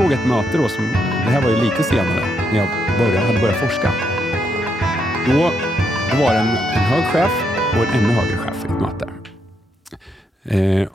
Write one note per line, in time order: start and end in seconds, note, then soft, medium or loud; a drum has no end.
0.00 0.91 A1 medium
0.00 0.92 A2 medium
0.00 0.75 A4 medium
0.00 0.94 A4 medium
0.15 bodhran soft
0.31 0.45 A3 soft
0.31 0.46 C#4 soft
0.31 0.46 E4 medium
0.47 0.78 A3 soft
0.47 0.78 C#4 soft
0.47 0.79 E4 medium
0.47 bodhran medium
0.63 bodhran soft
0.79 bodhran medium
0.94 1.87 F#1 medium
0.94 1.88 F#2 medium
0.94 1.23 F#4 medium
0.94 1.28 F#4 medium
0.94 bodhran medium
1.11 1.27 C#3 soft
1.11 bodhran medium
1.23 1.42 A4 medium
1.23 1.27 B4 medium
1.23 bodhran medium
1.27 1.43 A3 medium
1.27 1.43 A4 medium
1.27 1.41 A4 medium
1.41 1.60 C#3 medium
1.41 1.72 C#5 medium
1.41 1.71 C#5 medium
1.41 1.59 C#5 medium
1.41 bodhran loud
1.59 1.76 C#4 medium
1.59 1.74 D5 medium
1.59 bodhran soft
1.71 1.90 C#5 medium
1.71 1.76 E5 medium
1.76 1.91 A3 soft
1.76 1.91 C#5 medium
1.89 2.85 E1 medium
1.89 2.85 E2 medium
1.89 2.39 B4 medium
1.89 2.23 B4 loud
1.89 2.07 B4 medium
1.89 bodhran medium
2.07 2.24 B2 medium
2.07 2.23 B4 medium
2.07 bodhran medium
2.23 2.39 E3 medium
2.23 2.38 A4 medium
2.23 2.39 A4 medium
2.23 bodhran medium
2.37 2.57 B2 medium
2.37 2.89 G#4 medium
2.37 2.87 G#4 medium
2.37 2.70 G#4 medium
2.37 bodhran medium
2.56 2.72 G#3 medium
2.56 bodhran soft
2.72 2.88 E3 medium
2.72 2.87 A4 medium
2.87 3.82 B1 medium
2.87 3.83 B2 medium
2.87 3.19 B4 medium
2.87 3.17 B4 loud
2.87 3.19 B4 medium
2.87 bodhran medium
3.05 3.21 F#3 medium
3.05 bodhran medium
3.17 3.38 B4 medium
3.17 3.21 C#5 loud
3.21 3.36 D4 medium
3.21 3.36 B4 loud
3.21 3.36 B4 medium
3.21 bodhran medium
3.35 3.52 F#3 medium
3.35 3.50 C#5 loud
3.35 3.55 C#5 medium
3.35 3.52 C#5 medium
3.35 bodhran medium
3.50 3.69 F#4 medium
3.50 3.83 D5 loud
3.50 3.87 D5 medium
3.50 3.86 D5 medium
3.50 3.54 E5 medium
3.50 bodhran soft
3.69 3.84 D4 soft
3.85 4.78 E1 medium
3.85 4.79 E2 medium
3.85 4.01 B4 medium
3.85 3.99 B4 loud
3.85 4.01 B4 medium
3.85 bodhran medium
3.99 4.18 B2 medium
3.99 4.34 B4 medium
3.99 4.03 C#5 loud
3.99 bodhran medium
4.03 4.34 B4 loud
4.18 4.33 E3 medium
4.18 bodhran medium
4.33 4.50 B2 medium
4.33 4.51 G#4 medium
4.33 4.43 G#4 medium
4.33 4.62 G#4 loud
4.33 bodhran loud
4.45 4.55 G#4 medium
4.49 4.66 G#3 medium
4.49 4.64 A4 medium
4.56 4.66 G#4 medium
4.62 4.81 E3 soft
4.62 4.83 G#4 medium
4.62 4.66 B4 medium
4.66 4.79 G#4 medium
4.66 4.81 G#4 medium
4.66 bodhran medium
4.79 5.74 E1 medium
4.79 5.75 E2 medium
4.79 5.00 E4 medium
4.79 4.98 E4 medium
4.79 4.94 E4 loud
4.79 4.82 B4 loud
4.79 bodhran medium
4.94 4.99 G#4 medium
4.98 5.14 B2 medium
4.98 5.15 F#4 medium
4.98 5.13 F#4 medium
4.98 5.15 F#4 medium
4.98 bodhran medium
5.13 5.29 E3 medium
5.13 5.30 G#4 medium
5.13 5.31 G#4 medium
5.13 5.25 G#4 loud
5.13 bodhran medium
5.25 5.46 B2 medium
5.25 5.61 B4 medium
5.25 5.30 C#5 loud
5.30 5.59 B4 loud
5.30 5.61 B4 medium
5.30 bodhran medium
5.47 5.62 G#3 medium
5.47 bodhran soft
5.59 5.78 E3 soft
5.59 5.76 B4 medium
5.59 5.79 B4 loud
5.59 5.78 B4 medium
5.59 5.63 C#5 loud
5.76 6.71 D1 medium
5.76 6.72 D2 medium
5.76 6.10 D5 medium
5.76 6.09 D5 loud
5.76 6.11 D5 medium
5.76 bodhran medium
5.96 6.11 A2 medium
5.96 bodhran medium
6.09 6.26 D3 medium
6.09 6.27 E5 medium
6.09 6.27 E5 loud
6.09 6.28 E5 loud
6.09 6.12 F#5 loud
6.09 bodhran medium
6.25 6.43 A2 medium
6.25 6.41 F#5 loud
6.25 6.70 F#5 loud
6.25 6.72 F#5 loud
6.25 bodhran medium
6.39 6.57 F#5 medium
6.39 6.44 G#5 medium
6.45 6.59 F#3 medium
6.45 bodhran soft
6.55 6.75 D3 medium
6.55 6.61 E5 medium
6.59 6.76 F#5 medium
6.69 6.75 G#4 medium
6.69 6.76 G#5 loud
6.75 7.68 E1 medium
6.75 7.69 E2 medium
6.75 7.23 F#4 medium
6.75 7.10 F#4 loud
6.75 7.02 F#4 medium
6.75 bodhran medium
6.93 7.08 B2 medium
6.93 bodhran medium
7.05 7.08 A4 medium
7.05 bodhran medium
7.09 7.24 D3 medium
7.09 7.23 G#4 loud
7.09 7.22 G#4 loud
7.22 7.40 B2 medium
7.22 7.42 B4 medium
7.22 7.54 B4 loud
7.22 7.39 B4 medium
7.22 7.26 C#5 medium
7.22 bodhran medium
7.39 7.56 G#3 medium
7.39 7.57 D5 loud
7.39 7.54 D5 medium
7.39 7.42 E5 medium
7.54 7.72 D3 medium
7.54 7.74 B4 medium
7.54 7.71 B4 loud
7.54 7.74 B4 loud
7.54 7.58 E5 loud
7.72 8.65 A1 medium
7.72 8.66 A2 medium
7.72 8.37 A4 medium
7.72 8.33 A4 medium
7.72 8.34 A4 loud
7.72 bodhran medium
7.89 8.05 E3 medium
7.89 bodhran medium
8.05 8.21 A3 medium
8.05 bodhran medium
8.21 8.37 E3 medium
8.21 bodhran loud
8.38 8.53 C#4 medium
8.38 bodhran soft
8.54 8.68 A3 soft
8.68 8.84 A1 medium
8.68 8.84 E2 soft
8.68 8.84 E3 medium
8.68 8.85 A3 medium
8.68 8.85 C#4 soft
8.68 8.85 A4 medium
8.68 bodhran medium